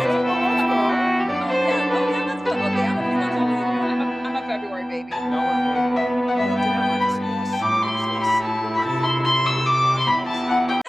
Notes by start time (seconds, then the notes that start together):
0.05 E2 E4 B4 G5
0.26 A4
0.68 G4
0.89 F#4
1.19 G4
1.29 F#2 D4 D5 A5
1.49 C5
1.71 A4
1.91 B4
2.13 A4
2.45 B4
2.54 G2 B3 A4 G5
2.75 G4
2.96 B2 E4
3.17 F#4
3.28 E4
3.37 D#4 F#5
3.60 F#4
3.81 E2 E4 G5
5.11 E2 B3 B4 A5
5.33 G5
5.75 F#5
5.96 E5
6.28 F#5
6.37 G2 E5
6.58 G5
6.79 G5
7.00 B5
7.21 A5
7.53 G5
7.61 A2 E4 G4 D6
7.82 C6
8.23 B5
8.43 A5
8.76 B5
8.84 C3 A4 A5
9.04 C6
9.25 C6
9.46 E6
9.66 D6
9.98 C6
10.07 E2 E4 G4 B5
10.26 A5
10.49 F#5
10.69 G5